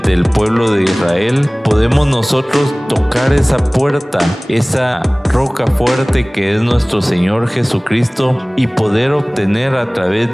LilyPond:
\new DrumStaff \with { instrumentName = "Drums" } \drummode { \time 4/4 \tempo 4 = 144 \tuplet 3/2 { <hh bd>16 r16 r16 <hh bd>16 hh16 hh16 } hh16 ss16 hh8 <hh sn>8 hh8 \tuplet 3/2 { hh16 hh16 hh16 r16 r16 r16 } | <hh bd>8 <hho bd>8 hh16 ss8. <hh sn>4 <hh bd>8 <hh sn>16 bd16 | \tuplet 3/2 { <hh bd>16 r16 r16 <hh bd>16 hh16 hh16 } hh16 ss16 hh8 <hh sn>8 hh8 \tuplet 3/2 { hh16 hh16 hh16 r16 r16 r16 } | <hh bd>8 <hho bd>8 hh8 bd8 <hh sn>8 bd8 r4 |
bd4 r4 r4 r4 | r4 r4 r4 r4 | }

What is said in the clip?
del pueblo de Israel, podemos nosotros tocar esa puerta, esa roca fuerte que es nuestro Señor Jesucristo y poder obtener a través